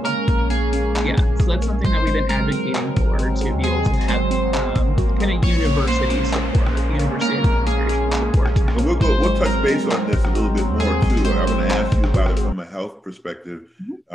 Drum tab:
HH |x-----x-----x-----x-----x-----x-----x-----x-----|x-----x-----x-----x-----x-----x-----x-----x-----|x-----x-x-x-x-----x-----x-----x-----x-----x-----|x-----x-----x-----x-----x-----x-----x-----x-----|
CP |------------------------x-----------------------|------------------------x-----------------------|------------------------x-----------------------|------------------------x-----------------------|
SD |------------------------------------------------|------------------------------------------------|------------------------------------------------|---------------------------------r--------------|
BD |------o-----------------------o-----o-----------|o-----------------------------o-----------------|------o-----------------------o-----o-----------|o-----------------------------o-----------------|

HH |x-----x-----x-----x-----x-----x-----x-----x-----|x-----x-----x-----x-----x-----x-----x-----x-----|x-----x-x-x-x-----x-----x-----x-----x-----x-----|
CP |------------------------x-----------------------|------------------------x-----------------------|------------------------x-----------------------|
SD |---------------------------------r-----r--------|---------------------------------r--------------|---------------------------------r-----r--------|
BD |------o-----------------------o-----o-----------|o-----------------------------o-----------------|------o-----------------------o-----o-----------|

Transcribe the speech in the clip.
So, yeah, so that's something that we've been advocating for to be able to have um, kind of university support, university yeah. administration support to help. We'll go. We'll touch base on this a little bit more too. I want to ask you about it from a health perspective, mm-hmm.